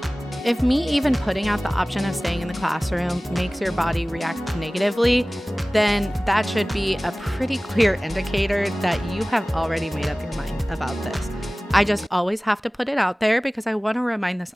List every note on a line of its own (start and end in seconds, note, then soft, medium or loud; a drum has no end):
0.00 0.39 C#2 loud
0.00 0.15 F#3 loud
0.00 0.16 G#3 medium
0.00 0.16 B3 loud
0.00 0.16 C#4 loud
0.00 5.05 F#4 medium
0.00 0.16 G#4 loud
0.00 5.05 F#5 medium
0.00 kick loud
0.00 clap loud
0.04 0.13 C#3 loud
0.04 closed hi-hat medium
0.04 cabasa medium
0.04 shaker soft
0.19 0.26 F#3 medium
0.19 0.26 G#3 medium
0.19 0.26 B3 medium
0.19 0.26 C#4 medium
0.19 0.27 C#4 medium
0.19 0.27 D#4 medium
0.19 cabasa soft
0.19 shaker soft
0.32 0.36 F#3 loud
0.32 0.58 F#5 loud
0.32 open hi-hat loud
0.32 shaker medium
0.47 0.52 G#3 medium
0.47 closed hi-hat medium
0.47 cabasa medium
0.47 shaker soft
0.59 0.95 C#2 loud
0.59 0.65 C#3 medium
0.59 0.68 F#3 medium
0.59 0.68 G#3 medium
0.59 0.68 B3 medium
0.59 0.68 C#4 medium
0.59 0.68 D#4 medium
0.59 1.12 D#5 loud
0.59 kick loud
0.59 closed hi-hat medium
0.59 cabasa medium
0.59 shaker soft
0.75 0.82 D#3 medium
0.75 closed hi-hat soft
0.75 cabasa soft
0.75 shaker soft
0.87 0.93 F#3 medium
0.87 open hi-hat loud
0.87 shaker medium
1.02 1.37 C#2 medium
1.02 1.13 F#3 medium
1.02 1.14 G#3 medium
1.02 1.10 G#3 medium
1.02 1.14 B3 medium
1.02 1.14 C#4 medium
1.02 1.14 D#4 loud
1.02 closed hi-hat medium
1.02 cabasa medium
1.02 shaker soft
1.15 1.24 C#3 loud
1.15 1.45 C#5 loud
1.15 kick loud
1.15 clap loud
1.15 closed hi-hat medium
1.15 cabasa medium
1.15 shaker soft
1.30 1.37 C#4 medium
1.30 cabasa soft
1.30 shaker soft
1.42 1.87 G#1 medium
1.42 1.51 F#3 medium
1.42 1.46 F#3 loud
1.42 1.51 G#3 medium
1.42 1.51 B3 medium
1.42 1.51 C#4 medium
1.42 1.52 D#4 medium
1.42 1.99 B4 medium
1.42 open hi-hat loud
1.42 shaker medium
1.58 1.63 G#3 medium
1.58 closed hi-hat medium
1.58 cabasa medium
1.58 shaker soft
1.71 1.77 C#3 medium
1.71 kick loud
1.71 closed hi-hat medium
1.71 cabasa medium
1.71 shaker soft
1.85 2.20 C#2 loud
1.85 1.93 D#3 medium
1.85 2.37 F#3 loud
1.85 2.38 G#3 medium
1.85 2.38 B3 medium
1.85 2.38 C#4 medium
1.85 2.38 F#4 loud
1.85 closed hi-hat soft
1.85 cabasa soft
1.85 shaker soft
1.98 2.04 F#3 medium
1.98 open hi-hat loud
1.98 shaker medium
2.14 2.21 G#3 medium
2.14 closed hi-hat medium
2.14 cabasa medium
2.14 shaker soft
2.26 2.62 G#1 loud
2.26 2.35 C#3 loud
2.26 kick loud
2.26 clap loud
2.26 closed hi-hat medium
2.26 cabasa medium
2.26 shaker soft
2.41 2.48 F#3 medium
2.41 2.48 G#3 medium
2.41 2.48 B3 medium
2.41 2.49 C#4 medium
2.41 2.48 C#4 medium
2.41 2.49 D#4 medium
2.41 cabasa soft
2.41 shaker soft
2.54 2.58 F#3 loud
2.54 open hi-hat loud
2.54 shaker medium
2.69 2.74 G#3 medium
2.69 closed hi-hat soft
2.69 cabasa medium
2.69 shaker soft
2.81 3.17 C#2 loud
2.81 2.88 C#3 medium
2.81 2.90 F#3 medium
2.81 2.90 G#3 medium
2.81 2.90 B3 medium
2.81 2.90 C#4 medium
2.81 2.90 D#4 medium
2.81 kick loud
2.81 closed hi-hat medium
2.81 cabasa medium
2.81 shaker soft
2.97 3.04 D#3 medium
2.97 closed hi-hat soft
2.97 cabasa soft
2.97 shaker soft
3.09 3.15 F#3 medium
3.09 open hi-hat loud
3.09 shaker medium
3.24 3.59 C#2 medium
3.24 3.36 F#3 medium
3.24 3.36 G#3 medium
3.24 3.32 G#3 medium
3.24 3.36 B3 medium
3.24 3.36 C#4 medium
3.24 3.36 D#4 loud
3.24 closed hi-hat medium
3.24 cabasa medium
3.24 shaker soft
3.37 3.46 C#3 loud
3.37 kick loud
3.37 clap loud
3.37 closed hi-hat medium
3.37 cabasa medium
3.37 shaker soft
3.53 3.60 C#4 medium
3.53 cabasa soft
3.53 shaker soft
3.65 4.00 G#1 loud
3.65 3.73 F#3 medium
3.65 3.69 F#3 loud
3.65 3.73 G#3 medium
3.65 3.74 B3 medium
3.65 3.74 C#4 medium
3.65 3.74 D#4 medium
3.65 open hi-hat loud
3.65 shaker medium
3.80 3.85 G#3 medium
3.80 closed hi-hat medium
3.80 cabasa medium
3.80 shaker soft
3.93 3.99 C#3 medium
3.93 kick loud
3.93 closed hi-hat medium
3.93 cabasa medium
3.93 shaker soft
4.08 4.17 C#2 medium
4.08 4.16 D#3 medium
4.08 4.60 F#3 loud
4.08 4.60 G#3 medium
4.08 4.60 B3 loud
4.08 4.60 C#4 medium
4.08 4.60 F#4 loud
4.08 closed hi-hat soft
4.08 cabasa soft
4.08 shaker soft
4.21 4.27 B3 loud
4.21 open hi-hat loud
4.21 shaker medium
4.36 4.46 C#2 soft
4.36 4.41 B3 loud
4.36 closed hi-hat medium
4.36 cabasa medium
4.36 shaker soft
4.48 4.59 C#2 medium
4.48 4.54 G#3 loud
4.48 kick loud
4.48 clap loud
4.48 closed hi-hat medium
4.48 cabasa medium
4.48 shaker soft
4.63 4.70 F#3 medium
4.63 4.71 G#3 medium
4.63 4.68 B3 loud
4.63 4.71 B3 medium
4.63 4.71 C#4 medium
4.63 4.71 D#4 medium
4.63 cabasa soft
4.63 shaker soft
4.76 4.80 G#3 loud
4.76 5.05 A#4 medium
4.76 open hi-hat loud
4.76 shaker medium
4.91 4.99 B3 medium
4.91 closed hi-hat medium
4.91 cabasa medium
4.91 shaker soft
5.04 5.39 F#2 loud
5.04 5.10 C#3 medium
5.04 5.12 F#3 medium
5.04 5.12 G#3 medium
5.04 5.12 A#3 medium
5.04 5.13 C#4 medium
5.04 5.13 F4 medium
5.04 12.07 G#4 medium
5.04 5.61 B4 loud
5.04 12.07 A#5 medium
5.04 kick loud
5.04 closed hi-hat medium
5.04 cabasa medium
5.04 shaker soft
5.19 5.26 F3 medium
5.19 closed hi-hat soft
5.19 cabasa soft
5.19 shaker soft
5.32 5.38 F#3 medium
5.32 open hi-hat loud
5.32 shaker medium
5.46 5.81 F#2 medium
5.46 5.58 F#3 medium
5.46 5.58 G#3 medium
5.46 5.54 G#3 medium
5.46 5.58 A#3 medium
5.46 5.58 C#4 medium
5.46 5.58 F4 medium
5.46 closed hi-hat medium
5.46 cabasa medium
5.46 shaker soft
5.59 5.68 C#3 loud
5.59 5.86 C#5 loud
5.59 kick loud
5.59 clap loud
5.59 closed hi-hat medium
5.59 cabasa medium
5.59 shaker soft
5.75 5.82 C#4 medium
5.75 cabasa soft
5.75 shaker soft
5.87 6.32 F#1 medium
5.87 5.96 F#3 medium
5.87 5.91 F#3 loud
5.87 5.96 G#3 medium
5.87 5.96 A#3 medium
5.87 5.96 C#4 medium
5.87 5.96 F4 medium
5.87 6.94 F#5 loud
5.87 open hi-hat loud
5.87 shaker medium
6.02 6.07 G#3 medium
6.02 closed hi-hat medium
6.02 cabasa medium
6.02 shaker soft
6.15 6.21 C#3 medium
6.15 kick loud
6.15 closed hi-hat medium
6.15 cabasa medium
6.15 shaker soft
6.30 6.64 F#2 loud
6.30 6.38 F3 medium
6.30 6.82 F#3 loud
6.30 6.82 G#3 medium
6.30 6.82 A#3 loud
6.30 6.82 C#4 medium
6.30 6.83 G#4 loud
6.30 closed hi-hat soft
6.30 cabasa soft
6.30 shaker soft
6.43 6.49 F#3 medium
6.43 open hi-hat loud
6.43 shaker medium
6.58 6.65 G#3 medium
6.58 closed hi-hat medium
6.58 cabasa medium
6.58 shaker soft
6.71 7.06 F#1 loud
6.71 6.79 C#3 loud
6.71 kick loud
6.71 clap loud
6.71 closed hi-hat medium
6.71 cabasa medium
6.71 shaker soft
6.86 6.93 F#3 medium
6.86 6.93 G#3 medium
6.86 6.93 A#3 medium
6.86 6.93 C#4 medium
6.86 6.93 F4 medium
6.86 cabasa soft
6.86 shaker soft
6.99 7.02 F#3 loud
6.99 open hi-hat loud
6.99 shaker medium
7.13 7.19 G#3 medium
7.13 closed hi-hat soft
7.13 cabasa medium
7.13 shaker soft
7.26 7.62 F#2 medium
7.26 7.32 C#3 medium
7.26 7.35 F#3 medium
7.26 7.35 G#3 medium
7.26 7.35 A#3 medium
7.26 7.35 C#4 medium
7.26 7.35 F4 medium
7.26 kick loud
7.26 closed hi-hat medium
7.26 cabasa medium
7.26 shaker soft
7.42 7.49 F3 medium
7.42 closed hi-hat soft
7.42 cabasa soft
7.42 shaker soft
7.54 7.60 F#3 medium
7.54 open hi-hat loud
7.54 shaker medium
7.69 8.03 F#2 medium
7.69 7.80 F#3 medium
7.69 7.80 G#3 medium
7.69 7.76 G#3 medium
7.69 7.80 A#3 medium
7.69 7.81 C#4 medium
7.69 7.81 F4 loud
7.69 closed hi-hat medium
7.69 cabasa medium
7.69 shaker soft
7.81 7.90 C#3 loud
7.81 kick loud
7.81 clap loud
7.81 closed hi-hat medium
7.81 cabasa medium
7.81 shaker soft
7.97 8.04 C#4 medium
7.97 cabasa soft
7.97 shaker soft
8.09 8.54 F#1 loud
8.09 8.18 F#3 medium
8.09 8.13 F#3 loud
8.09 8.18 G#3 medium
8.09 8.18 A#3 medium
8.09 8.18 C#4 medium
8.09 8.18 F4 medium
8.09 open hi-hat loud
8.09 shaker medium
8.25 8.30 G#3 medium
8.25 closed hi-hat medium
8.25 cabasa medium
8.25 shaker soft
8.37 8.43 C#3 medium
8.37 kick loud
8.37 closed hi-hat medium
8.37 cabasa medium
8.37 shaker soft
8.52 8.87 F#2 loud
8.52 8.60 F3 medium
8.52 9.04 F#3 loud
8.52 9.04 G#3 loud
8.52 9.05 A#3 medium
8.52 9.05 C#4 medium
8.52 9.05 G#4 loud
8.52 closed hi-hat soft
8.52 cabasa soft
8.52 shaker soft
8.65 8.71 F#3 medium
8.65 open hi-hat loud
8.65 shaker medium
8.80 8.88 G#3 medium
8.80 closed hi-hat medium
8.80 cabasa medium
8.80 shaker soft
8.92 9.28 F#1 loud
8.92 9.02 C#3 loud
8.92 kick loud
8.92 clap loud
8.92 closed hi-hat medium
8.92 cabasa medium
8.92 shaker soft
9.08 9.15 F#3 medium
9.08 9.15 G#3 medium
9.08 9.15 A#3 medium
9.08 9.15 C#4 medium
9.08 9.16 C#4 medium
9.08 9.15 F4 medium
9.08 cabasa soft
9.08 shaker soft
9.21 9.24 F#3 loud
9.21 open hi-hat loud
9.21 shaker medium
9.36 9.41 G#3 medium
9.36 closed hi-hat medium
9.36 cabasa medium
9.36 shaker soft
9.48 9.84 D#2 loud
9.48 9.54 C#3 medium
9.48 9.57 F#3 medium
9.48 9.57 G#3 medium
9.48 9.57 A#3 medium
9.48 9.57 C#4 medium
9.48 9.57 F4 medium
9.48 9.78 C#5 loud
9.48 kick loud
9.48 closed hi-hat medium
9.48 cabasa medium
9.48 shaker soft
9.63 9.71 D#3 medium
9.63 closed hi-hat soft
9.63 cabasa soft
9.63 shaker soft
9.76 9.82 F3 medium
9.76 10.33 D#5 loud
9.76 open hi-hat loud
9.76 shaker medium
9.91 10.26 D#2 medium
9.91 10.02 F#3 medium
9.91 9.99 F#3 medium
9.91 10.03 G#3 medium
9.91 10.03 A#3 medium
9.91 10.03 C#4 medium
9.91 10.03 F4 medium
9.91 closed hi-hat medium
9.91 cabasa medium
9.91 shaker soft
10.04 10.13 C#3 loud
10.04 kick loud
10.04 clap loud
10.04 closed hi-hat medium
10.04 cabasa medium
10.04 shaker soft
10.19 10.26 A#3 medium
10.19 cabasa soft
10.19 shaker soft
10.31 10.76 D#1 loud
10.31 10.35 F3 loud
10.31 10.40 F#3 medium
10.31 10.40 G#3 medium
10.31 10.40 A#3 medium
10.31 10.40 C#4 medium
10.31 10.40 F4 medium
10.31 10.61 C#5 loud
10.31 open hi-hat loud
10.31 shaker medium
10.47 10.52 F#3 medium
10.47 closed hi-hat medium
10.47 cabasa medium
10.47 shaker soft
10.59 10.65 C#3 medium
10.59 10.89 A#4 loud
10.59 kick loud
10.59 closed hi-hat medium
10.59 cabasa medium
10.59 shaker soft
10.74 11.09 D#2 loud
10.74 10.82 D#3 medium
10.74 11.26 F#3 loud
10.74 11.26 G#3 loud
10.74 11.27 A#3 loud
10.74 11.27 C#4 medium
10.74 11.27 G#4 loud
10.74 closed hi-hat soft
10.74 cabasa soft
10.74 shaker soft
10.87 10.93 F3 medium
10.87 11.43 F#4 medium
10.87 open hi-hat loud
10.87 shaker medium
11.02 11.10 F#3 medium
11.02 closed hi-hat medium
11.02 cabasa medium
11.02 shaker soft
11.15 11.50 D#1 loud
11.15 11.24 C#3 loud
11.15 kick loud
11.15 clap loud
11.15 closed hi-hat medium
11.15 cabasa medium
11.15 shaker soft
11.30 11.37 F#3 medium
11.30 11.37 G#3 medium
11.30 11.37 A#3 medium
11.30 11.37 C#4 medium
11.30 11.37 F4 medium
11.30 cabasa soft
11.30 shaker soft
11.42 11.46 F3 loud
11.42 open hi-hat loud
11.42 shaker medium
11.58 11.63 F#3 medium
11.58 closed hi-hat medium
11.58 cabasa medium
11.58 shaker soft
11.70 12.06 D#2 loud
11.70 11.76 C#3 medium
11.70 11.79 F#3 medium
11.70 11.79 G#3 medium
11.70 11.79 A#3 medium
11.70 11.79 C#4 medium
11.70 11.79 F4 medium
11.70 kick loud
11.70 closed hi-hat medium
11.70 cabasa medium
11.70 shaker soft
11.84 11.93 D#3 medium
11.84 closed hi-hat soft
11.84 cabasa soft
11.84 shaker soft
11.98 12.04 F3 medium
11.98 open hi-hat loud
11.98 shaker medium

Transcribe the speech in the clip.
If me even putting out the option of staying in the classroom makes your body react negatively, then that should be a pretty clear indicator that you have already made up your mind about this. I just always have to put it out there because I want to remind this